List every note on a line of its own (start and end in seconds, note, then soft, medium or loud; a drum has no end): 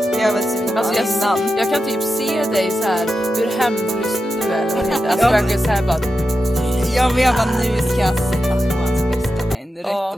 0.00 0.13 B3 medium
0.00 0.13 F#4 medium
0.00 0.14 A4 medium
0.00 0.68 C#5 medium
0.00 0.14 D5 loud
0.00 0.69 D5 medium
0.00 shaker soft
0.13 0.58 B3 medium
0.13 0.58 F#4 medium
0.13 0.96 A4 loud
0.13 0.58 A4 medium
0.13 0.59 E5 medium
0.13 shaker medium
0.29 shaker soft
0.41 shaker medium
0.56 shaker soft
0.67 1.54 A3 medium
0.67 1.54 E4 medium
0.67 1.54 G4 medium
0.67 1.54 C#5 medium
0.67 shaker medium
0.83 shaker medium
0.93 1.34 G4 medium
0.93 shaker medium
1.10 shaker medium
1.21 shaker loud
1.35 1.75 G4 medium
1.35 shaker soft
1.48 shaker medium
1.63 shaker medium
1.73 2.19 A3 medium
1.73 2.19 E4 medium
1.73 2.19 G4 medium
1.73 2.52 A4 medium
1.73 2.19 C#5 medium
1.73 shaker medium
1.90 shaker soft
2.01 shaker medium
2.17 shaker soft
2.27 2.94 A3 medium
2.27 2.94 E4 medium
2.27 2.94 G4 medium
2.27 2.94 E5 medium
2.27 shaker medium
2.44 shaker soft
2.53 3.04 A4 medium
2.53 shaker medium
2.70 shaker soft
2.82 shaker medium
2.97 shaker medium
3.07 3.74 A3 medium
3.07 3.74 E4 medium
3.07 3.74 G4 medium
3.07 3.63 B4 medium
3.07 3.75 C#5 loud
3.07 shaker medium
3.24 shaker medium
3.35 shaker loud
3.51 shaker soft
3.61 4.01 A4 medium
3.61 shaker medium
3.77 shaker medium
3.88 4.33 A3 medium
3.88 4.33 E4 medium
3.88 4.33 G4 medium
3.88 4.33 A4 medium
3.88 shaker medium
4.03 4.15 B4 medium
4.03 shaker soft
4.14 4.42 A4 medium
4.14 shaker medium
4.31 shaker soft
4.41 4.87 A3 medium
4.41 4.87 E4 medium
4.41 5.18 G4 medium
4.41 4.87 G4 medium
4.41 4.50 B4 medium
4.41 shaker medium
4.49 4.90 C#5 medium
4.69 shaker medium
4.84 shaker soft
4.95 5.18 A3 medium
4.95 5.18 E4 medium
4.95 5.18 G4 medium
4.95 5.18 A4 medium
4.95 shaker medium
5.12 shaker medium
5.21 7.33 B1 medium
5.21 5.88 B3 medium
5.21 5.62 F#4 medium
5.21 5.88 F#4 medium
5.21 5.89 A4 medium
5.21 5.89 D5 loud
5.21 low conga medium
5.21 shaker medium
5.38 shaker medium
5.49 shaker loud
5.64 6.04 F#4 medium
5.64 cross-stick medium
5.64 high conga medium
5.64 shaker soft
5.76 shaker medium
5.92 high conga medium
5.92 shaker medium
6.02 6.47 B3 medium
6.02 6.47 F#4 medium
6.02 6.81 A4 medium
6.02 6.48 A4 medium
6.02 6.48 D5 medium
6.02 cross-stick medium
6.02 low conga medium
6.02 shaker medium
6.18 high conga medium
6.18 shaker soft
6.29 shaker medium
6.45 shaker soft
6.56 7.22 B3 medium
6.56 7.22 F#4 medium
6.56 7.23 A4 medium
6.56 7.23 B4 medium
6.56 high conga medium
6.56 shaker medium
6.72 shaker soft
6.82 7.33 A4 medium
6.82 high conga medium
6.82 shaker medium
6.98 shaker soft
7.10 cross-stick medium
7.10 low conga medium
7.10 shaker medium
7.26 shaker medium
7.36 9.21 B1 medium
7.36 8.03 B3 medium
7.36 8.03 F#4 medium
7.36 8.03 A4 medium
7.36 7.45 A#4 medium
7.36 7.88 B4 medium
7.36 low conga medium
7.36 shaker medium
7.44 8.06 B4 loud
7.53 shaker soft
7.63 shaker loud
7.79 cross-stick medium
7.79 high conga medium
7.79 shaker soft
7.90 8.34 B4 medium
7.90 shaker medium
8.06 high conga medium
8.06 shaker medium
8.16 8.61 B3 medium
8.16 8.62 F#4 medium
8.16 8.62 A4 medium
8.16 8.62 D5 medium
8.16 cross-stick medium
8.16 low conga medium
8.16 shaker medium
8.32 8.44 A4 medium
8.32 cross-stick medium
8.32 high conga medium
8.32 shaker soft
8.43 8.69 D5 loud
8.43 shaker medium
8.59 shaker soft
8.70 9.15 B3 medium
8.70 9.15 F#4 medium
8.70 9.53 A4 loud
8.70 9.15 A4 medium
8.70 9.15 D5 medium
8.70 high conga medium
8.70 shaker medium
8.86 shaker soft
8.97 high conga medium
8.97 shaker medium
9.13 cross-stick medium
9.13 shaker soft
9.24 9.55 A1 medium
9.24 9.55 A3 medium
9.24 9.55 E4 medium
9.24 9.55 G4 medium
9.24 9.55 C#5 medium
9.24 cross-stick medium
9.24 low conga medium
9.24 shaker medium
9.39 cross-stick medium
9.39 shaker medium
9.50 9.55 G4 medium
9.50 low conga medium
9.50 shaker medium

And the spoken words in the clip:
Jag är väl sugen på Alltså honom innan. se, jag kan typ se dig så här hur hämndlysten du är eller vad det heter. Alltså Ja, men- verkligen så här bara nu Ja men jag bara nu ska jag sätta på hans bästa vän rätt Ja.